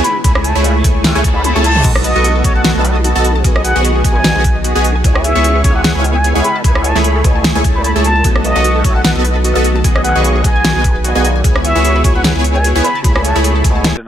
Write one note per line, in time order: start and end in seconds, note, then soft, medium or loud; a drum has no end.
0.00 1.81 C#3 medium
0.00 1.81 E4 medium
0.04 1.83 G#3 medium
0.04 3.41 A3 medium
0.04 0.18 B5 medium
0.04 closed hi-hat medium
0.24 0.53 C#2 medium
0.24 0.53 A3 medium
0.24 0.53 E4 medium
0.24 0.53 G#4 medium
0.24 0.53 C#5 medium
0.24 0.53 G#5 medium
0.24 0.31 B5 medium
0.24 kick loud
0.24 closed hi-hat medium
0.35 0.41 B5 medium
0.35 cross-stick medium
0.44 0.58 A5 medium
0.44 closed hi-hat medium
0.55 0.83 C#2 loud
0.55 0.82 A3 medium
0.55 0.82 E4 medium
0.55 0.82 G#4 medium
0.55 0.82 C#5 medium
0.55 0.82 B5 medium
0.64 closed hi-hat medium
0.84 1.13 C#2 loud
0.84 1.13 A3 medium
0.84 1.13 E4 medium
0.84 1.13 G#4 medium
0.84 1.13 C#5 medium
0.84 1.13 G#5 loud
0.84 kick loud
0.84 closed hi-hat medium
1.04 snare loud
1.04 closed hi-hat medium
1.04 reverse cymbal medium
1.15 1.23 C#2 loud
1.15 1.23 A3 loud
1.15 1.23 E4 medium
1.15 1.23 G#4 medium
1.15 1.23 C#5 medium
1.15 1.23 G#5 loud
1.24 1.53 C#2 loud
1.24 1.53 A3 medium
1.24 1.53 E4 medium
1.24 1.53 G#4 medium
1.24 1.53 C#5 medium
1.24 1.53 A5 medium
1.24 kick loud
1.24 closed hi-hat medium
1.36 1.41 B5 medium
1.44 1.51 B5 medium
1.44 closed hi-hat medium
1.44 high tom medium
1.55 1.83 C#2 medium
1.55 1.67 A3 medium
1.55 1.67 E4 medium
1.55 1.67 G#4 medium
1.55 1.67 C#5 medium
1.55 1.67 A5 loud
1.55 high tom medium
1.64 1.89 A5 medium
1.64 closed hi-hat medium
1.75 mid tom medium
1.84 2.13 B1 loud
1.84 5.01 D#3 medium
1.84 5.01 B3 medium
1.84 2.13 B3 medium
1.84 1.88 F#4 medium
1.84 5.01 F#4 loud
1.84 2.13 F#4 medium
1.84 2.13 A4 medium
1.84 2.13 D#5 medium
1.84 2.13 A5 medium
1.84 kick loud
1.84 closed hi-hat medium
1.84 crash medium
1.95 1.99 A4 medium
1.95 cross-stick medium
2.04 2.10 B4 medium
2.04 2.43 D#5 medium
2.04 closed hi-hat medium
2.15 2.43 B1 loud
2.15 2.42 B3 medium
2.15 2.42 F#4 medium
2.15 2.42 A4 medium
2.15 2.19 D#5 medium
2.15 2.42 D#5 medium
2.15 2.42 C#6 medium
2.24 2.27 F#4 medium
2.24 closed hi-hat medium
2.35 2.39 A4 medium
2.44 2.73 B1 loud
2.44 2.73 B3 medium
2.44 2.48 F#4 medium
2.44 2.73 F#4 medium
2.44 2.73 A4 medium
2.44 2.53 C#5 medium
2.44 2.73 D#5 medium
2.44 2.73 A5 loud
2.44 kick loud
2.44 closed hi-hat medium
2.56 2.61 F#5 medium
2.56 2.60 A5 medium
2.64 2.68 F#4 medium
2.64 2.71 F#5 medium
2.64 snare loud
2.64 closed hi-hat medium
2.75 3.13 B1 loud
2.75 3.13 B3 loud
2.75 3.13 F#4 medium
2.75 2.79 A4 medium
2.75 3.13 A4 medium
2.75 3.13 D#5 medium
2.75 3.13 A5 loud
2.84 2.90 B4 medium
2.84 closed hi-hat medium
2.95 2.99 D#5 medium
3.04 3.07 F#4 medium
3.04 closed hi-hat medium
3.15 3.43 B1 medium
3.15 3.27 B3 loud
3.15 3.27 F#4 medium
3.15 3.19 A4 medium
3.15 3.27 A4 medium
3.15 3.27 D#5 medium
3.15 3.27 A5 loud
3.24 3.28 F#4 medium
3.24 closed hi-hat medium
3.36 3.40 A5 medium
3.44 3.73 B1 medium
3.44 6.41 G#3 medium
3.44 3.73 B3 medium
3.44 3.48 F#4 medium
3.44 3.73 F#4 medium
3.44 3.73 G#4 medium
3.44 3.73 D#5 medium
3.44 3.73 G#5 medium
3.44 kick loud
3.44 closed hi-hat medium
3.56 3.59 G#4 medium
3.56 3.63 D#5 medium
3.56 cross-stick medium
3.64 3.70 B4 medium
3.64 3.78 F#5 medium
3.64 closed hi-hat medium
3.76 4.03 B1 loud
3.76 4.02 B3 medium
3.76 4.02 F#4 medium
3.76 4.02 G#4 medium
3.76 3.79 D#5 medium
3.76 4.02 D#5 medium
3.76 4.02 C#6 medium
3.84 3.87 F#4 medium
3.84 closed hi-hat medium
3.95 3.99 G#4 medium
4.04 4.33 B1 loud
4.04 4.33 B3 medium
4.04 4.08 F#4 medium
4.04 4.33 F#4 medium
4.04 4.33 G#4 medium
4.04 4.33 D#5 medium
4.04 4.61 G#5 loud
4.04 4.33 G#5 loud
4.04 kick loud
4.04 closed hi-hat medium
4.15 4.20 G#5 medium
4.24 4.28 F#4 medium
4.24 snare loud
4.24 closed hi-hat medium
4.36 4.73 B1 loud
4.36 4.73 B3 loud
4.36 4.73 F#4 medium
4.36 4.39 G#4 medium
4.36 4.73 G#4 medium
4.36 4.73 D#5 medium
4.36 4.73 G#5 loud
4.44 4.50 B4 medium
4.44 kick loud
4.44 closed hi-hat medium
4.56 4.59 D#5 medium
4.64 4.67 F#4 medium
4.64 closed hi-hat medium
4.75 5.03 B1 loud
4.75 4.87 B3 loud
4.75 4.87 F#4 medium
4.75 4.87 G#4 medium
4.75 4.79 G#4 medium
4.75 4.87 D#5 medium
4.75 4.87 G#5 loud
4.84 4.88 F#4 medium
4.84 closed hi-hat medium
4.95 5.00 G#5 medium
5.04 5.33 C#2 loud
5.04 5.33 B3 medium
5.04 5.33 E4 medium
5.04 5.08 G#4 medium
5.04 5.33 G#4 medium
5.04 5.33 C#5 medium
5.04 5.33 G#5 medium
5.04 kick loud
5.04 closed hi-hat medium
5.15 5.19 B4 medium
5.15 cross-stick medium
5.24 5.30 C#5 medium
5.24 5.62 E5 medium
5.24 closed hi-hat medium
5.35 5.63 C#2 loud
5.35 5.62 B3 medium
5.35 5.62 E4 medium
5.35 5.62 G#4 medium
5.35 5.62 C#5 medium
5.35 5.39 E5 medium
5.35 5.62 C#6 medium
5.44 5.47 G#4 medium
5.44 closed hi-hat medium
5.55 5.59 B4 medium
5.64 5.93 C#2 medium
5.64 5.93 B3 medium
5.64 5.93 E4 medium
5.64 5.68 G#4 medium
5.64 5.93 G#4 medium
5.64 5.73 C#5 medium
5.64 5.93 C#5 medium
5.64 5.93 G#5 loud
5.64 kick loud
5.64 closed hi-hat medium
5.75 5.81 F#5 medium
5.75 5.80 B5 medium
5.84 5.88 G#4 medium
5.84 5.91 F#5 medium
5.84 snare loud
5.84 closed hi-hat medium
5.95 6.33 C#2 loud
5.95 6.33 B3 loud
5.95 6.33 E4 medium
5.95 6.33 G#4 medium
5.95 5.99 B4 medium
5.95 6.33 C#5 medium
5.95 6.33 G#5 loud
6.04 6.10 C#5 medium
6.04 closed hi-hat medium
6.15 6.19 E5 medium
6.15 6.27 G#5 loud
6.24 6.27 G#4 medium
6.24 closed hi-hat medium
6.35 6.41 C#2 loud
6.35 6.43 B3 medium
6.35 6.43 E4 medium
6.35 6.43 G#4 medium
6.35 6.39 B4 medium
6.35 6.43 C#5 medium
6.35 6.43 G#5 loud
6.44 8.23 C#3 medium
6.44 8.22 G#3 medium
6.44 8.23 A3 medium
6.44 8.22 E4 medium
6.44 6.48 G#4 medium
6.44 6.58 B5 medium
6.44 closed hi-hat medium
6.56 6.60 A5 medium
6.64 6.93 C#2 medium
6.64 6.93 A3 medium
6.64 6.93 E4 medium
6.64 6.93 G#4 medium
6.64 6.68 G#4 medium
6.64 6.93 C#5 medium
6.64 6.93 G#5 medium
6.64 6.71 B5 medium
6.64 kick loud
6.64 closed hi-hat medium
6.75 6.79 A4 medium
6.75 6.81 B5 medium
6.75 cross-stick medium
6.84 6.90 C#5 medium
6.84 6.98 A5 medium
6.84 closed hi-hat medium
6.95 7.23 C#2 loud
6.95 7.22 A3 medium
6.95 7.22 E4 medium
6.95 7.22 G#4 medium
6.95 7.22 C#5 medium
6.95 6.99 E5 medium
6.95 7.22 B5 medium
6.95 snare soft
7.04 7.07 G#4 medium
7.04 closed hi-hat medium
7.16 7.19 A4 medium
7.24 7.53 C#2 loud
7.24 7.53 A3 medium
7.24 7.53 E4 medium
7.24 7.28 G#4 medium
7.24 7.53 G#4 medium
7.24 7.53 C#5 medium
7.24 7.53 G#5 loud
7.24 kick loud
7.24 closed hi-hat medium
7.35 7.40 A5 medium
7.44 7.48 G#4 medium
7.44 snare loud
7.44 closed hi-hat medium
7.55 7.63 C#2 loud
7.55 7.63 A3 loud
7.55 7.63 E4 medium
7.55 7.63 G#4 medium
7.55 7.59 A4 medium
7.55 7.63 C#5 medium
7.55 7.63 G#5 loud
7.64 7.93 C#2 loud
7.64 7.93 A3 medium
7.64 7.93 E4 medium
7.64 7.93 G#4 medium
7.64 7.93 C#5 medium
7.64 7.70 G#5 medium
7.64 7.93 A5 loud
7.64 kick loud
7.64 closed hi-hat medium
7.75 7.81 B5 medium
7.75 7.79 C#6 medium
7.84 7.88 G#5 medium
7.84 7.91 B5 medium
7.84 closed hi-hat medium
7.95 8.23 C#2 medium
7.95 8.07 A3 medium
7.95 8.07 E4 medium
7.95 8.07 G#4 medium
7.95 8.07 C#5 medium
7.95 7.98 E5 medium
7.95 8.07 A5 loud
8.04 8.08 A4 medium
8.04 8.29 A5 loud
8.04 closed hi-hat medium
8.16 8.20 A5 medium
8.24 8.53 B1 medium
8.24 11.41 D#3 medium
8.24 9.83 A3 medium
8.24 12.80 B3 medium
8.24 8.53 B3 medium
8.24 11.41 F#4 loud
8.24 8.53 F#4 medium
8.24 8.28 F#4 medium
8.24 8.53 A4 medium
8.24 8.53 D#5 medium
8.24 8.53 A5 medium
8.24 kick loud
8.24 closed hi-hat medium
8.36 8.39 A4 medium
8.36 cross-stick medium
8.44 8.50 B4 medium
8.44 8.83 D#5 medium
8.44 closed hi-hat medium
8.55 8.83 B1 loud
8.55 8.82 B3 medium
8.55 8.82 F#4 medium
8.55 8.82 A4 medium
8.55 8.59 B4 medium
8.55 8.82 D#5 medium
8.55 8.82 C#6 medium
8.64 8.67 F#4 medium
8.64 closed hi-hat medium
8.76 8.79 A4 medium
8.84 9.13 B1 loud
8.84 9.13 B3 medium
8.84 9.13 F#4 medium
8.84 8.88 F#4 medium
8.84 9.13 A4 medium
8.84 8.93 C#5 medium
8.84 9.13 D#5 medium
8.84 9.13 A5 loud
8.84 kick loud
8.84 closed hi-hat medium
8.96 9.01 F#5 medium
8.96 9.00 A5 medium
9.04 9.08 F#4 medium
9.04 9.11 F#5 medium
9.04 snare loud
9.04 closed hi-hat medium
9.15 9.53 B1 loud
9.15 9.53 B3 medium
9.15 9.53 F#4 medium
9.15 9.19 A4 medium
9.15 9.53 A4 medium
9.15 9.53 D#5 medium
9.15 9.53 A5 loud
9.25 9.30 B4 medium
9.25 closed hi-hat medium
9.36 9.39 B4 medium
9.44 9.47 F#4 medium
9.44 closed hi-hat medium
9.55 9.83 B1 medium
9.55 9.67 B3 medium
9.55 9.67 F#4 medium
9.55 9.67 A4 medium
9.55 9.59 A4 medium
9.55 9.67 D#5 medium
9.55 9.67 A5 loud
9.64 9.68 F#4 medium
9.64 closed hi-hat medium
9.76 9.80 A5 medium
9.84 10.13 B1 loud
9.84 10.13 B3 medium
9.84 10.13 F#4 medium
9.84 9.88 F#4 medium
9.84 13.97 G#4 medium
9.84 10.13 G#4 medium
9.84 10.13 D#5 medium
9.84 10.13 G#5 medium
9.84 kick loud
9.84 closed hi-hat medium
9.95 9.99 G#4 medium
9.95 10.03 D#5 loud
9.95 cross-stick medium
10.04 10.10 B4 medium
10.04 10.18 F#5 medium
10.04 closed hi-hat medium
10.15 10.43 B1 loud
10.15 10.42 B3 medium
10.15 10.42 F#4 medium
10.15 10.42 G#4 medium
10.15 10.19 B4 medium
10.15 10.42 D#5 medium
10.15 10.42 C#6 medium
10.24 10.27 F#4 medium
10.24 closed hi-hat medium
10.36 10.39 G#4 medium
10.44 10.73 B1 loud
10.44 10.73 B3 medium
10.44 10.73 F#4 medium
10.44 10.48 F#4 medium
10.44 10.73 G#4 medium
10.44 10.73 D#5 medium
10.44 10.73 G#5 medium
10.44 11.01 G#5 medium
10.44 kick loud
10.44 closed hi-hat medium
10.56 10.60 G#5 medium
10.64 10.68 F#4 medium
10.64 snare loud
10.64 closed hi-hat medium
10.75 11.13 B1 loud
10.75 11.13 B3 loud
10.75 11.13 F#4 medium
10.75 11.13 G#4 medium
10.75 10.79 G#4 medium
10.75 11.13 D#5 medium
10.75 11.13 G#5 loud
10.84 10.90 B4 medium
10.84 kick loud
10.84 closed hi-hat medium
10.96 10.99 B4 medium
11.04 11.07 F#4 medium
11.04 closed hi-hat medium
11.15 11.43 B1 loud
11.15 11.27 B3 medium
11.15 11.27 F#4 medium
11.15 11.27 G#4 medium
11.15 11.19 G#4 medium
11.15 11.27 D#5 medium
11.15 11.27 G#5 loud
11.24 11.28 F#4 medium
11.24 closed hi-hat medium
11.36 11.40 G#5 medium
11.44 11.73 C#2 medium
11.44 13.97 C#3 medium
11.44 11.73 B3 medium
11.44 11.73 E4 medium
11.44 11.73 G#4 medium
11.44 11.48 G#4 medium
11.44 11.73 C#5 medium
11.44 11.73 G#5 medium
11.44 kick loud
11.44 closed hi-hat medium
11.55 11.59 B4 medium
11.55 cross-stick medium
11.64 11.70 C#5 medium
11.64 12.03 E5 medium
11.64 closed hi-hat medium
11.75 12.03 C#2 loud
11.75 12.02 B3 medium
11.75 12.02 E4 medium
11.75 12.02 G#4 medium
11.75 12.02 C#5 medium
11.75 11.79 C#5 medium
11.75 12.02 C#6 medium
11.84 11.87 G#4 medium
11.84 closed hi-hat medium
11.96 11.99 B4 medium
12.04 12.33 C#2 loud
12.04 12.33 B3 medium
12.04 12.33 E4 medium
12.04 12.33 G#4 medium
12.04 12.08 G#4 medium
12.04 12.33 C#5 medium
12.04 12.13 C#5 loud
12.04 12.33 G#5 medium
12.04 kick loud
12.04 closed hi-hat medium
12.15 12.21 F#5 medium
12.15 12.20 B5 medium
12.24 12.28 G#4 medium
12.24 12.31 F#5 medium
12.24 snare loud
12.24 closed hi-hat medium
12.35 12.73 C#2 loud
12.35 12.73 B3 medium
12.35 12.73 E4 medium
12.35 12.73 G#4 medium
12.35 12.39 B4 medium
12.35 12.73 C#5 medium
12.35 12.73 G#5 loud
12.44 12.50 C#5 medium
12.44 closed hi-hat medium
12.55 12.59 C#5 medium
12.55 12.67 G#5 medium
12.64 12.67 G#4 medium
12.64 closed hi-hat medium
12.75 12.81 C#2 loud
12.75 12.83 B3 loud
12.75 12.83 E4 medium
12.75 12.83 G#4 medium
12.75 12.79 B4 medium
12.75 12.83 C#5 medium
12.75 12.83 G#5 loud
12.84 13.97 A3 medium
12.84 13.97 E4 loud
12.84 12.88 G#4 medium
12.84 12.98 B5 medium
12.84 closed hi-hat medium
12.95 13.00 A5 medium
13.04 13.33 C#2 loud
13.04 13.33 A3 medium
13.04 13.33 E4 medium
13.04 13.08 G#4 medium
13.04 13.33 G#4 medium
13.04 13.33 C#5 medium
13.04 13.33 G#5 medium
13.04 13.11 B5 medium
13.04 kick loud
13.04 closed hi-hat medium
13.15 13.18 A4 medium
13.15 13.21 B5 medium
13.15 cross-stick medium
13.24 13.30 C#5 medium
13.24 13.38 A5 medium
13.24 closed hi-hat medium
13.35 13.63 C#2 loud
13.35 13.62 A3 medium
13.35 13.62 E4 medium
13.35 13.62 G#4 medium
13.35 13.39 C#5 medium
13.35 13.62 C#5 medium
13.35 13.62 B5 medium
13.44 13.47 G#4 medium
13.44 closed hi-hat medium
13.55 13.59 A4 medium
13.64 13.93 C#2 loud
13.64 13.93 A3 medium
13.64 13.93 E4 medium
13.64 13.68 G#4 medium
13.64 13.93 G#4 medium
13.64 13.93 C#5 medium
13.64 13.93 G#5 loud
13.64 kick loud
13.64 closed hi-hat medium
13.75 13.80 A5 medium
13.84 13.88 G#4 medium
13.84 snare loud
13.84 closed hi-hat medium
13.84 high tom medium